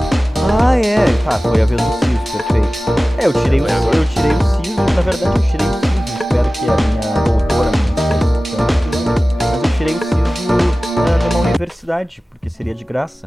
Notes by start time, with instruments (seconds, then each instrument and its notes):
Already playing: analog synth pad A#3 D#4 D5 G5
0.02 snare, closed hi-hat, tambourine
0.12 kick, snare, closed hi-hat, tambourine
0.25 closed hi-hat
0.36 fm bass D#1, upright piano D#4 G4 A#4 D#5, open hi-hat, tambourine
0.49 cross-stick, snare, closed hi-hat, tambourine
0.59 fm bass A#1, upright piano A#3 F4 A4 A#4 D5, analog synth pad F4, kick, closed hi-hat, tambourine
0.73 closed hi-hat
0.83 closed hi-hat, open hi-hat, tambourine
0.97 fm bass A#1, upright piano A#3 F4 A4 A#4 D5, snare, closed hi-hat, tambourine
1.07 kick, snare, closed hi-hat, tambourine
1.12 analog synth pad A5
1.21 snare, closed hi-hat
1.31 cross-stick, closed hi-hat, open hi-hat, tambourine
1.44 fm bass A#1, upright piano A#3 F4 A4 A#4 D5, closed hi-hat, tambourine
1.55 kick, closed hi-hat, tambourine
1.68 closed hi-hat
1.78 fm bass A#1, upright piano A#3 F4 A4 A#4 F5, cross-stick, closed hi-hat, open hi-hat, tambourine
1.92 closed hi-hat, tambourine
2.02 kick, snare, closed hi-hat, tambourine
2.16 snare, closed hi-hat
2.26 snare, closed hi-hat, open hi-hat, tambourine
2.39 cross-stick, closed hi-hat, tambourine
2.50 fm bass A#1, upright piano A#3 F4 A4 A#4 D5, kick, closed hi-hat, tambourine
2.63 snare, closed hi-hat, tambourine
2.73 closed hi-hat, open hi-hat, tambourine
2.87 fm bass A#1, upright piano A#3 F4 A4 A#4 D5, snare, closed hi-hat, tambourine
2.97 kick, snare, closed hi-hat, tambourine
3.11 closed hi-hat
3.21 closed hi-hat, open hi-hat, tambourine
3.35 fm bass A#1, upright piano A#3 F4 A4 A#4 D5, closed hi-hat, tambourine
3.45 kick, closed hi-hat, tambourine
3.58 closed hi-hat, tambourine
3.68 fm bass A#1, upright piano A#3 F4 A4 A#4 G5, cross-stick, closed hi-hat, open hi-hat, tambourine
3.82 snare, closed hi-hat, tambourine
3.93 kick, snare, closed hi-hat, tambourine
4.06 closed hi-hat
4.16 fm bass A#1, upright piano G3 F4 A4 A#4 F5, open hi-hat, tambourine
4.30 cross-stick, snare, closed hi-hat, tambourine
4.40 fm bass G1, upright piano G3 F4 G4 A#4 D5, kick, closed hi-hat, tambourine
4.52 analog synth pad A#3, closed hi-hat
4.64 analog synth pad D5, closed hi-hat, open hi-hat, tambourine
4.78 fm bass G1, upright piano G3 F4 G4 A#4 D5, snare, closed hi-hat, tambourine
4.87 analog synth pad G5, kick, snare, closed hi-hat, tambourine
5.01 snare, closed hi-hat
5.12 cross-stick, closed hi-hat, open hi-hat, tambourine
5.25 fm bass G1, upright piano G3 F4 G4 A#4 D5, closed hi-hat, tambourine
5.35 kick, closed hi-hat, tambourine
5.49 closed hi-hat
5.59 fm bass G1, upright piano G3 F4 G4 A#4 F5, cross-stick, closed hi-hat, open hi-hat, tambourine
5.73 closed hi-hat, tambourine
5.83 kick, snare, closed hi-hat, tambourine
5.97 snare, closed hi-hat
6.07 analog synth pad D#4, snare, closed hi-hat, open hi-hat, tambourine
6.20 cross-stick, closed hi-hat, tambourine
6.30 fm bass D#1, upright piano D#3 D#4 G4 A#4 D5, kick, closed hi-hat, tambourine
6.44 snare, closed hi-hat
6.54 closed hi-hat, open hi-hat, tambourine
6.68 fm bass D#1, upright piano D#3 D#4 G4 A#4 D5, snare, closed hi-hat, tambourine
6.78 kick, snare, closed hi-hat, tambourine
6.92 closed hi-hat
7.02 closed hi-hat, open hi-hat, tambourine
7.15 fm bass D#1, upright piano D#3 D#4 G4 A#4 D5, closed hi-hat, tambourine
7.25 kick, closed hi-hat, tambourine
7.39 closed hi-hat
7.50 fm bass D#1, upright piano D#3 D#4 G4 A#4 F5, cross-stick, closed hi-hat, open hi-hat, tambourine
7.63 snare, closed hi-hat, tambourine
7.73 kick, snare, closed hi-hat, tambourine
7.87 closed hi-hat
7.97 fm bass D#2, upright piano D#4 G4 A#4 D#5, open hi-hat, tambourine
8.11 cross-stick, snare, closed hi-hat, tambourine
8.21 fm bass A#1, upright piano A#3 F4 A4 A#4 D5, analog synth pad F4, kick, closed hi-hat, tambourine
8.35 closed hi-hat
8.45 closed hi-hat, open hi-hat, tambourine
8.59 fm bass A#1, upright piano A#3 F4 A4 A#4 D5, snare, closed hi-hat, tambourine
8.69 kick, snare, closed hi-hat, tambourine
8.82 snare, closed hi-hat
8.92 cross-stick, closed hi-hat, open hi-hat, tambourine
9.04 fm bass A#1, upright piano A#3 F4 A4 A#4 D5, analog synth pad A5, closed hi-hat, tambourine
9.16 kick, closed hi-hat, tambourine
9.30 closed hi-hat
9.40 fm bass A#1, upright piano A#3 F4 A4 A#4 F5, cross-stick, closed hi-hat, open hi-hat, tambourine
9.54 closed hi-hat, tambourine
9.64 kick, snare, closed hi-hat, tambourine
9.78 snare, closed hi-hat
9.88 snare, closed hi-hat, open hi-hat, tambourine
10.01 cross-stick, closed hi-hat, tambourine
10.12 fm bass A#1, upright piano A#3 F4 A4 A#4 D5, kick, closed hi-hat, tambourine
10.25 snare, closed hi-hat, tambourine
10.36 closed hi-hat, open hi-hat, tambourine
10.49 fm bass A#1, upright piano A#3 F4 A4 A#4 D5, snare, closed hi-hat, tambourine
10.59 kick, snare, closed hi-hat, tambourine
10.73 closed hi-hat
10.83 cross-stick, closed hi-hat, open hi-hat, tambourine
10.97 fm bass A#1, upright piano A#3 F4 A4 A#4 D5, closed hi-hat, tambourine
11.07 kick, snare, closed hi-hat, tambourine, swell
11.20 snare, closed hi-hat, tambourine
11.31 cross-stick, closed hi-hat, open hi-hat, tambourine
11.44 fm bass A#1, upright piano A#3 F4 A4 A#4 F5, snare, closed hi-hat, tambourine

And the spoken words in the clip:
Ah, é, tá, foi a vez do siso, perfeito. É, eu tirei, é, o, eu tirei o siso. Na verdade, eu tirei o siso. Espero que a minha doutora não esteja escutando esse episódio. Mas eu tirei o siso uh, numa universidade, porque seria de graça.